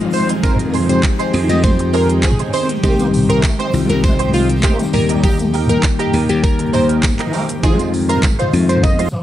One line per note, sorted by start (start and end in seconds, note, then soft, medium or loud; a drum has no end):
0.00 7.59 D#3 medium
0.00 0.33 F3 medium
0.00 0.33 G#3 medium
0.00 2.79 G#3 medium
0.00 0.33 C4 medium
0.00 0.33 D#4 medium
0.00 0.33 F4 medium
0.00 0.41 F4 medium
0.00 downlifter medium
0.13 0.28 C5 medium
0.13 muted clean electric guitar stroke soft
0.13 open hi-hat medium
0.13 tambourine medium
0.13 shaker medium
0.29 0.42 C4 medium
0.29 0.42 D#4 medium
0.29 0.43 G#4 medium
0.29 0.43 C5 medium
0.29 closed hi-hat medium
0.29 shaker medium
0.43 1.05 F2 loud
0.43 0.78 F3 medium
0.43 0.78 G#3 medium
0.43 0.64 C4 medium
0.43 0.78 C4 medium
0.43 0.59 D#4 medium
0.43 0.78 D#4 medium
0.43 0.78 F4 medium
0.43 2.81 G4 loud
0.43 0.58 G#4 medium
0.43 0.57 A#4 loud
0.43 0.58 C5 loud
0.43 kick loud
0.43 tambourine medium
0.43 shaker medium
0.59 muted clean electric guitar stroke medium
0.59 closed hi-hat medium
0.59 tambourine soft
0.59 shaker medium
0.73 0.89 C4 medium
0.73 0.89 D#4 medium
0.73 0.88 G#4 medium
0.73 0.88 C5 medium
0.73 open hi-hat medium
0.73 tambourine soft
0.73 shaker medium
0.89 1.34 F3 medium
0.89 1.34 G#3 medium
0.89 1.34 C4 medium
0.89 1.02 C4 medium
0.89 1.34 D#4 medium
0.89 1.02 D#4 medium
0.89 1.34 G4 medium
0.89 1.03 G#4 medium
0.89 1.03 C5 medium
0.89 1.02 C5 medium
0.89 closed hi-hat medium
0.89 tambourine soft
0.89 shaker medium
1.03 kick loud
1.03 clap loud
1.03 tambourine medium
1.03 shaker medium
1.19 1.32 C4 medium
1.19 1.33 D#4 medium
1.19 1.33 G#4 medium
1.19 1.33 C5 medium
1.19 1.32 C5 medium
1.19 closed hi-hat soft
1.19 shaker soft
1.33 1.44 F2 loud
1.33 1.50 C4 medium
1.33 1.49 D#4 medium
1.33 1.48 G#4 medium
1.33 1.48 C5 medium
1.33 open hi-hat medium
1.33 tambourine medium
1.33 shaker medium
1.49 2.31 F2 loud
1.49 2.40 F3 medium
1.49 2.40 G#3 medium
1.49 2.40 C4 medium
1.49 2.40 D#4 medium
1.49 2.40 F4 medium
1.49 1.62 D#5 medium
1.49 muted clean electric guitar stroke soft
1.49 closed hi-hat medium
1.49 tambourine soft
1.49 shaker medium
1.63 1.90 C5 medium
1.63 muted clean electric guitar stroke soft
1.63 kick loud
1.63 tambourine medium
1.63 shaker medium
1.79 muted clean electric guitar stroke medium
1.79 closed hi-hat medium
1.79 shaker medium
1.93 2.09 C4 medium
1.93 2.09 D#4 medium
1.93 2.08 G#4 medium
1.93 2.08 A#4 medium
1.93 2.08 C5 loud
1.93 open hi-hat medium
1.93 tambourine medium
1.93 shaker medium
2.09 2.22 C4 medium
2.09 2.23 D#4 medium
2.09 2.23 G#4 medium
2.09 2.23 C5 medium
2.09 closed hi-hat medium
2.09 shaker medium
2.23 2.38 G#4 medium
2.23 muted clean electric guitar stroke medium
2.23 kick loud
2.23 clap loud
2.23 tambourine loud
2.23 shaker medium
2.39 2.52 C4 medium
2.39 2.53 D#4 medium
2.39 2.53 G#4 medium
2.39 2.53 C5 medium
2.39 closed hi-hat medium
2.39 shaker medium
2.53 2.74 C4 medium
2.53 2.69 D#4 medium
2.53 2.69 G#4 medium
2.53 2.68 C5 medium
2.53 open hi-hat medium
2.53 tambourine medium
2.53 shaker medium
2.69 muted clean electric guitar stroke soft
2.69 closed hi-hat medium
2.69 shaker medium
2.83 3.45 C2 loud
2.83 3.52 D#3 medium
2.83 3.52 G3 medium
2.83 3.11 C4 medium
2.83 4.91 C4 medium
2.83 3.52 C4 medium
2.83 3.11 D#4 medium
2.83 3.52 D#4 medium
2.83 7.60 G4 medium
2.83 2.98 G4 loud
2.83 3.52 G4 medium
2.83 3.12 G4 loud
2.83 3.12 C5 loud
2.83 kick loud
2.83 tambourine medium
2.83 shaker medium
2.99 closed hi-hat medium
2.99 tambourine soft
2.99 shaker medium
3.13 muted clean electric guitar stroke soft
3.13 open hi-hat medium
3.13 tambourine soft
3.13 shaker medium
3.29 3.42 C4 medium
3.29 3.43 D#4 medium
3.29 3.43 G4 medium
3.29 3.42 A#4 medium
3.29 3.43 C5 medium
3.29 closed hi-hat medium
3.29 shaker medium
3.43 muted clean electric guitar stroke soft
3.43 kick loud
3.43 clap loud
3.43 tambourine medium
3.43 shaker medium
3.59 3.72 C4 medium
3.59 3.73 D#4 medium
3.59 3.73 G4 medium
3.59 3.73 C5 medium
3.59 3.72 C5 medium
3.59 closed hi-hat soft
3.59 shaker medium
3.73 3.84 C2 loud
3.73 4.53 D#3 medium
3.73 4.53 G3 medium
3.73 4.53 C4 medium
3.73 4.53 D#4 medium
3.73 4.53 F4 medium
3.73 muted clean electric guitar stroke soft
3.73 open hi-hat medium
3.73 tambourine medium
3.73 shaker medium
3.89 4.60 C2 loud
3.89 4.02 A#4 medium
3.89 muted clean electric guitar stroke medium
3.89 closed hi-hat medium
3.89 shaker medium
4.03 4.30 C5 medium
4.03 muted clean electric guitar stroke medium
4.03 kick loud
4.03 tambourine medium
4.03 shaker medium
4.19 4.32 C4 medium
4.19 4.33 D#4 medium
4.19 4.33 G4 medium
4.19 4.33 C5 medium
4.19 closed hi-hat medium
4.19 shaker medium
4.33 4.50 C4 medium
4.33 4.49 D#4 medium
4.33 4.48 F4 medium
4.33 4.48 G4 medium
4.33 4.48 C5 medium
4.33 open hi-hat medium
4.33 tambourine soft
4.33 shaker medium
4.49 muted clean electric guitar stroke soft
4.49 closed hi-hat medium
4.49 shaker medium
4.63 4.84 C4 medium
4.63 4.79 D#4 medium
4.63 4.78 G4 medium
4.63 4.78 G4 loud
4.63 4.78 C5 medium
4.63 kick loud
4.63 clap loud
4.63 tambourine medium
4.63 shaker medium
4.79 4.92 D#3 medium
4.79 4.92 G3 medium
4.79 4.94 C4 medium
4.79 4.92 D#4 medium
4.79 4.92 G4 medium
4.79 muted clean electric guitar stroke medium
4.79 closed hi-hat medium
4.79 shaker medium
4.93 5.75 D#2 loud
4.93 5.53 D#3 medium
4.93 5.53 G3 medium
4.93 5.53 A#3 medium
4.93 7.61 A#3 medium
4.93 5.54 D#4 medium
4.93 5.54 G4 medium
4.93 5.08 A#4 medium
4.93 muted clean electric guitar stroke soft
4.93 open hi-hat medium
4.93 tambourine medium
4.93 shaker medium
5.09 5.22 A#3 medium
5.09 5.22 D#4 medium
5.09 5.23 G4 medium
5.09 5.23 A#4 medium
5.09 closed hi-hat medium
5.09 shaker medium
5.23 5.44 A#3 medium
5.23 5.39 D#4 medium
5.23 5.38 G4 loud
5.23 5.38 G4 medium
5.23 5.38 A#4 loud
5.23 kick loud
5.23 tambourine medium
5.23 shaker medium
5.39 muted clean electric guitar stroke medium
5.39 closed hi-hat medium
5.39 tambourine soft
5.39 shaker medium
5.53 5.69 A#3 medium
5.53 5.69 D#4 medium
5.53 5.68 G4 medium
5.53 5.68 A#4 medium
5.53 open hi-hat medium
5.53 tambourine soft
5.53 shaker medium
5.69 6.14 D#3 medium
5.69 6.14 G3 medium
5.69 6.14 A#3 medium
5.69 5.82 A#3 medium
5.69 6.14 D#4 medium
5.69 5.82 D#4 medium
5.69 5.83 G4 medium
5.69 6.14 G4 medium
5.69 5.83 A#4 medium
5.69 5.82 A#4 medium
5.69 closed hi-hat medium
5.69 tambourine soft
5.69 shaker medium
5.83 muted clean electric guitar stroke soft
5.83 kick loud
5.83 clap loud
5.83 tambourine medium
5.83 shaker medium
5.99 6.12 A#3 medium
5.99 6.12 D#4 medium
5.99 6.13 G4 medium
5.99 6.12 G4 medium
5.99 6.13 A#4 medium
5.99 closed hi-hat soft
5.99 shaker soft
6.13 6.24 D#2 loud
6.13 6.30 A#3 medium
6.13 6.29 D#4 medium
6.13 6.28 G4 medium
6.13 6.28 A#4 medium
6.13 open hi-hat medium
6.13 tambourine medium
6.13 shaker medium
6.29 7.11 D#2 loud
6.29 7.20 D#3 medium
6.29 7.20 G3 medium
6.29 7.20 A#3 medium
6.29 7.20 D#4 medium
6.29 6.42 G4 medium
6.29 7.20 G4 medium
6.29 muted clean electric guitar stroke medium
6.29 closed hi-hat medium
6.29 tambourine soft
6.29 shaker medium
6.43 6.70 A#4 medium
6.43 muted clean electric guitar stroke soft
6.43 kick loud
6.43 tambourine medium
6.43 shaker medium
6.59 muted clean electric guitar stroke soft
6.59 closed hi-hat medium
6.59 shaker medium
6.73 6.89 A#3 medium
6.73 6.89 D#4 medium
6.73 6.88 G4 medium
6.73 6.88 A#4 medium
6.73 6.88 C5 medium
6.73 open hi-hat medium
6.73 tambourine soft
6.73 shaker medium
6.89 7.02 A#3 medium
6.89 7.02 D#4 medium
6.89 7.02 G4 medium
6.89 7.03 A#4 medium
6.89 closed hi-hat medium
6.89 shaker medium
7.03 muted clean electric guitar stroke soft
7.03 kick loud
7.03 clap loud
7.03 tambourine medium
7.03 shaker medium
7.19 7.32 A#3 soft
7.19 7.32 D#4 medium
7.19 7.33 G4 medium
7.19 7.33 A#4 medium
7.19 clap medium
7.19 closed hi-hat medium
7.19 shaker medium
7.33 7.54 A#3 medium
7.33 7.49 D#4 medium
7.33 7.48 G4 medium
7.33 7.48 A#4 loud
7.33 open hi-hat medium
7.33 tambourine medium
7.33 shaker medium
7.49 muted clean electric guitar stroke soft
7.49 closed hi-hat medium
7.49 shaker medium
7.63 8.25 F2 loud
7.63 9.09 D#3 medium
7.63 8.32 F3 medium
7.63 7.91 G#3 medium
7.63 8.32 G#3 medium
7.63 9.09 G#3 medium
7.63 8.32 C4 medium
7.63 7.91 D#4 medium
7.63 8.32 D#4 medium
7.63 9.09 F4 medium
7.63 8.32 F4 medium
7.63 7.91 F4 loud
7.63 7.78 G#4 loud
7.63 7.92 C5 loud
7.63 kick loud
7.63 tambourine medium
7.63 shaker medium
7.79 closed hi-hat medium
7.79 tambourine soft
7.79 shaker medium
7.93 muted clean electric guitar stroke soft
7.93 open hi-hat medium
7.93 tambourine medium
7.93 shaker medium
8.09 8.22 G#3 medium
8.09 8.22 D#4 medium
8.09 8.23 F4 medium
8.09 8.22 A#4 medium
8.09 8.23 C5 medium
8.09 closed hi-hat medium
8.09 tambourine soft
8.09 shaker medium
8.23 kick loud
8.23 clap loud
8.23 tambourine medium
8.23 shaker medium
8.39 8.52 G#3 medium
8.39 8.52 D#4 medium
8.39 8.53 F4 medium
8.39 8.53 C5 medium
8.39 8.52 C5 medium
8.39 closed hi-hat soft
8.39 shaker soft
8.53 8.64 F2 loud
8.53 9.09 F3 medium
8.53 9.09 G#3 medium
8.53 9.09 C4 medium
8.53 9.09 D#4 medium
8.53 9.09 F4 medium
8.53 muted clean electric guitar stroke soft
8.53 open hi-hat medium
8.53 tambourine medium
8.53 shaker medium
8.69 9.09 F2 loud
8.69 8.82 C5 medium
8.69 muted clean electric guitar stroke medium
8.69 closed hi-hat medium
8.69 shaker medium
8.83 9.09 D#5 medium
8.83 muted clean electric guitar stroke soft
8.83 kick loud
8.83 tambourine medium
8.83 shaker medium
8.99 9.09 G#3 medium
8.99 9.09 D#4 medium
8.99 9.09 F4 medium
8.99 9.09 C5 medium
8.99 closed hi-hat medium
8.99 shaker medium